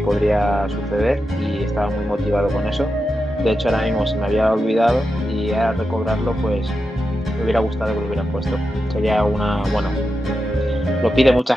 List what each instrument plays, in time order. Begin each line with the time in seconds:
Already playing: nylon-string guitar C4 F4 G#4
0.10 fingered electric bass A#1, nylon-string guitar A#2 D#3 G#3 C#4
0.40 nylon-string guitar D#3 G#3 C#4
0.69 nylon-string guitar A#2 D#3 G#3 C#4
0.98 fingered electric bass C#2, nylon-string guitar D#3 G#3 C#4
1.28 fingered electric bass F2, nylon-string guitar A#2 D#3 G#3 C#4, soft synth lead C5
1.59 fingered electric bass A#1, nylon-string guitar D#3 G#3 C#4
1.88 nylon-string guitar A#2 D#3 G#3 C#4
2.18 fingered electric bass G#1, nylon-string guitar D#3 G#3 C#4
2.48 fingered electric bass B1, nylon-string guitar B2 D#3 A#3 C#4, soft synth lead D#5
2.78 nylon-string guitar D#3 A#3 C#4
3.08 fingered electric bass C#2, nylon-string guitar B2 D#3 A#3 C#4
3.38 fingered electric bass B1, nylon-string guitar D#3 A#3 C#4
3.68 fingered electric bass A#1, nylon-string guitar B2 D#3 A#3 C#4, soft synth lead D#5
3.98 fingered electric bass B1, nylon-string guitar D#3 A#3 C#4
4.28 nylon-string guitar B2 D#3 A#3 C#4
4.57 nylon-string guitar D#3 A#3 C#4
4.87 fingered electric bass C#2, nylon-string guitar C#3 F3 G#3 C4
5.17 nylon-string guitar F3 G#3 C4
5.47 nylon-string guitar C#3 F3 G#3 C4
5.77 fingered electric bass F2, nylon-string guitar F3 G#3 C4
6.07 fingered electric bass G#1, nylon-string guitar C#3 F3 G#3 C4
6.37 fingered electric bass C2, nylon-string guitar F3 G#3 C4
6.66 nylon-string guitar C#3 F3 G#3 C4
6.96 fingered electric bass C2, nylon-string guitar F3 G#3 C4
7.25 fingered electric bass C#2, nylon-string guitar C#3 F3 G#3 C4
7.54 nylon-string guitar F3 G#3 C4
7.85 nylon-string guitar C#3 F3 G#3 C4
8.15 fingered electric bass D#2, nylon-string guitar F3 G#3 C4
8.45 fingered electric bass C#2, nylon-string guitar C#3 F3 G#3 C4
8.74 fingered electric bass C2, nylon-string guitar F3 G#3 C4
9.05 nylon-string guitar C#3 F3 G#3 C4
9.20 fingered electric bass C#2
9.35 fingered electric bass G#1, nylon-string guitar F3 G#3 C4
9.64 fingered electric bass A#1, nylon-string guitar A#2 D#3 G#3 C#4
9.95 nylon-string guitar D#3 G#3 C#4
10.24 nylon-string guitar A#2 D#3 G#3 C#4, soft synth lead C5
10.54 fingered electric bass C#2, nylon-string guitar D#3 G#3 C#4
10.83 fingered electric bass F2, nylon-string guitar A#2 D#3 G#3 C#4, soft synth lead D#5
11.13 fingered electric bass A#1, nylon-string guitar D#3 G#3 C#4, soft synth lead D#5